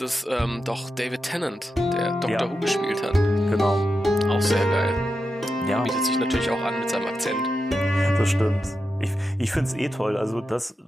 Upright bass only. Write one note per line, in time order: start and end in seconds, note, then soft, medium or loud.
0.39 1.59 C3 loud
1.76 2.96 C3 medium
3.13 3.94 G2 loud
4.05 4.85 G2 medium
4.96 6.17 C3 loud
6.33 7.54 C3 medium
7.71 8.51 G2 loud
8.62 9.43 G2 medium
9.54 10.51 C3 loud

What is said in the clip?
es ähm, doch David Tennant, der Doctor ja. Who gespielt hat. Genau. Auch sehr geil. Ja, Er bietet sich natürlich auch an mit seinem Akzent. das stimmt. Ich, ich finde es eh toll. Also das,